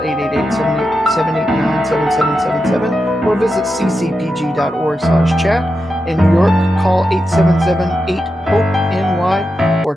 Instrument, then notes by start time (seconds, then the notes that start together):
grand piano
Already playing: D#2 C4 C5 D#5 G5 D#6
0.08 G5
0.22 D#5
0.36 C2
0.50 A3
0.64 E5
0.78 A4
0.92 A5
1.06 E6
1.20 A5
1.34 E5
1.48 C2
1.63 A3
1.77 E5
1.92 A4
2.06 F#5
2.21 E6
2.35 F#5
2.49 E5
2.64 B1
2.78 B3
2.92 D#5
3.07 B4
3.22 C2
3.37 B3
3.51 E5
3.66 B4
3.82 B1
3.97 B3
4.12 D#5
4.28 B4
4.43 F#5
4.58 D#6
4.73 F#5
4.89 D#5
5.01 E1 E2 E5
5.31 G5
5.61 F#5
5.90 G5
6.18 F#1 F#2 D#5
6.47 A5
6.75 G5
7.04 A5
7.32 E1 E2 E5
7.62 G5
7.90 F#5
8.18 G5
8.46 G1 E5
8.74 G5
9.03 F#5
9.31 G5
9.59 A1 E5